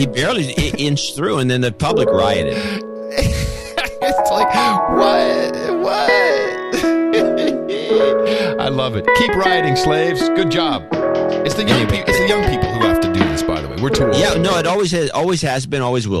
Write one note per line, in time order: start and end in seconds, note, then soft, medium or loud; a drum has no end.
0.00 1.86 E3 medium
0.00 1.88 D#4 medium
0.00 1.89 F#4 medium
0.00 1.90 G#4 medium
0.00 1.53 B4 loud
0.00 1.92 C#5 medium
1.89 4.12 A3 medium
1.89 4.14 G#4 medium
1.96 4.16 B4 medium
1.96 2.04 C5 medium
2.06 3.84 C#5 medium
4.02 4.18 C#5 soft
4.02 4.18 F#5 medium
4.18 4.39 D#5 medium
4.18 4.38 G#5 medium
4.40 4.56 F#5 medium
4.40 4.55 B5 medium
4.56 4.77 G#5 medium
4.56 4.76 C#6 medium
4.76 5.13 E5 soft
4.76 5.12 A5 soft
4.90 7.13 E3 medium
4.90 7.14 B3 medium
4.95 7.15 F#4 medium
4.95 7.16 G#4 medium
4.99 7.17 C#5 medium
4.99 7.18 D#5 medium
6.08 6.30 B4 loud
6.30 6.46 G#4 medium
6.46 6.83 F#4 loud
6.83 7.53 E4 medium
7.15 7.92 E3 soft
7.15 7.93 B3 soft
7.15 7.93 F#4 soft
7.15 7.91 G#4 soft
7.20 7.94 C#5 soft
7.20 7.95 D#5 medium
7.89 10.87 A3 medium
7.89 10.89 G#4 medium
7.96 10.91 B4 medium
7.96 10.93 C#5 medium
9.08 9.28 B4 medium
9.29 9.34 G#4 medium
9.46 10.22 F#4 loud
10.21 10.74 E4 medium
10.91 11.44 E1 loud
10.91 13.88 E3 medium
10.91 13.90 D#5 medium
10.91 kick loud
10.91 closed hi-hat loud
10.91 shaker medium
10.97 13.91 F#4 medium
10.97 13.92 G#4 medium
11.02 13.94 C#5 medium
11.15 closed hi-hat medium
11.29 closed hi-hat medium
11.29 shaker medium
11.51 11.98 B1 medium
11.51 kick medium
11.51 closed hi-hat soft
11.67 snare loud
11.67 closed hi-hat medium
11.67 shaker medium
11.89 closed hi-hat soft
12.07 12.39 G#1 medium
12.07 12.29 B4 loud
12.07 kick loud
12.07 closed hi-hat medium
12.07 shaker medium
12.28 12.46 G#4 medium
12.28 closed hi-hat soft
12.43 12.76 G#1 medium
12.43 12.83 F#4 loud
12.43 closed hi-hat medium
12.43 shaker medium
12.63 kick medium
12.63 closed hi-hat medium
12.81 13.53 E4 medium
12.81 closed hi-hat medium
12.81 high woodblock medium
12.81 shaker medium
13.03 closed hi-hat soft
13.17 snare loud
13.17 closed hi-hat medium
13.17 shaker medium
13.39 closed hi-hat medium
13.56 closed hi-hat medium
13.56 shaker soft
13.78 closed hi-hat soft
13.90 14.71 A3 medium
13.90 14.71 G#4 medium
13.90 shaker medium
13.94 14.58 A1 loud
13.94 14.71 B4 medium
13.94 kick loud
13.94 closed hi-hat medium
14.01 14.71 C#5 medium
14.15 closed hi-hat soft
14.29 closed hi-hat medium
14.29 shaker soft
14.51 kick medium
14.51 closed hi-hat soft
14.67 shaker medium